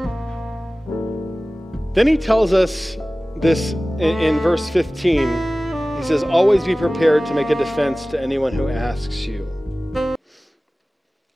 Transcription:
0.04 upright bass A1, tenor saxophone A#3
0.86 upright piano G3 A#3 C#4
0.90 upright piano E4 A4
1.73 upright bass E1
2.15 upright piano A#4
2.29 upright piano C#4 E4 G4 A#4
2.58 upright piano C#5
3.00 upright piano E5
3.40 upright bass D2, upright piano C3 F3 G3 D4 A4
4.01 tenor saxophone A3
4.85 upright bass C#2
5.12 upright bass A1
5.16 tenor saxophone E4
5.73 tenor saxophone D4
6.02 tenor saxophone C4
6.25 upright bass C2
6.54 upright bass A1, tenor saxophone B3
6.78 upright bass G1, upright piano D3 G3
6.83 tenor saxophone A#3, upright piano C4 F4
6.89 upright piano A4
8.50 upright bass F#1, upright piano C#3 D#3 G#3 F#4
8.56 upright piano A#4
9.66 upright bass G#1
9.93 upright bass E1, tenor saxophone C4

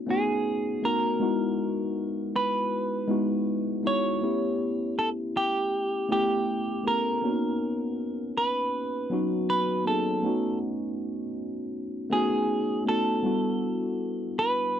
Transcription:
Already playing: tine electric piano A3 B3 C#4 D#4 F#4
0.07 tine electric piano A3 B3 C#4 D#4 F#4, clean electric guitar G#4
0.82 tine electric piano A3 B3 C#4 D#4 F#4, clean electric guitar A#4
1.19 tine electric piano G#3 B3 D#4 E4 F#4
2.36 clean electric guitar B4
3.07 tine electric piano G#3 B3 D#4 E4 F#4
3.83 tine electric piano G#3 B3 D#4 E4 F#4
3.87 clean electric guitar C#5
4.21 tine electric piano A3 B3 C#4 E4 G4
4.99 clean electric guitar A4
5.37 clean electric guitar G4
6.08 tine electric piano A3 B3 C#4 E4 G4, clean electric guitar G4
6.83 tine electric piano A3 B3 C#4 E4 A4
6.88 clean electric guitar A#4
7.22 tine electric piano A#3 B3 C#4 D4 F#4
7.31 tine electric piano D#4
8.37 clean electric guitar B4
9.10 tine electric piano F#3 B3 C#4 D#4 F#4
9.50 clean electric guitar B4
9.85 tine electric piano A#3 B3 C#4 D#4 G#4, clean electric guitar A4
10.22 tine electric piano A3 B3 C#4 D#4 F#4
12.10 tine electric piano A3 B3 C#4 D#4 F#4, clean electric guitar G#4
12.85 tine electric piano A3 B3 C#4 D#4 F#4, clean electric guitar A4
13.22 tine electric piano G3 B3 D4 E4 F#4
14.39 clean electric guitar B4

